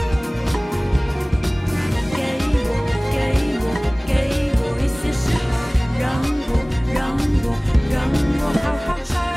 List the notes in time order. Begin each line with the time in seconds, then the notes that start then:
Already playing: D3 D#3 F#3 A#3 B3 F#4 A#4 D#5 A#5
0.11 D#3 F#3 A#3 B3 C#4, muted fingered electric bass stroke, kick, closed hi-hat, muted conga, low conga
0.19 D#4
0.34 A#1
0.52 G#4, cross-stick, closed hi-hat, high conga
0.73 F#1
0.92 C#2, kick, open hi-hat, high conga
1.16 F#4
1.32 F#1 E3 G#3 A#3 D#4 E4 F#4 D#5 G#5, kick, closed hi-hat, muted conga
1.71 E3 G#3 A#3 D#4 F#4, closed hi-hat, muted conga
2.12 cross-stick, closed hi-hat, high conga
2.53 B4, muted fingered electric bass stroke, kick, closed hi-hat
2.74 G#1 A#4
2.94 G#4, closed hi-hat, muted conga
3.33 E3 G#3 A#3 D#4 F#4, kick, closed hi-hat, muted conga
3.55 F#4
3.73 G#4, cross-stick, closed hi-hat, high conga
4.13 F#1 C#5, kick, open hi-hat, high conga
4.53 B1 D#3 A#3 B3 C#4 D#4 F#4 C#5 F#5, kick, closed hi-hat, muted conga
4.93 D#3 A#3 B3 C#4 F#4, closed hi-hat, muted conga
5.01 G#4
5.15 B1
5.33 cross-stick, closed hi-hat, high conga
5.74 A#1, kick, closed hi-hat
6.14 closed hi-hat, muted conga, low conga
6.53 D3 A#3 B3 C#4 F#4, muted fingered electric bass stroke, kick, closed hi-hat, low conga
6.60 D#3
6.75 A#1
6.94 cross-stick, closed hi-hat, high conga
7.15 F#1
7.34 G#1, kick, open hi-hat, high conga
7.74 C#2 C#3 E3 G#3 B3 C#4 G#4, kick, crash, muted conga
7.95 closed hi-hat
8.13 E3 G#3 B3 C#4 G#4, closed hi-hat, muted conga
8.34 closed hi-hat
8.54 E5, snare, closed hi-hat, high conga
8.74 closed hi-hat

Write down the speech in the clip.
给我，给我，给我一些时候，让我，让我，让我好好揣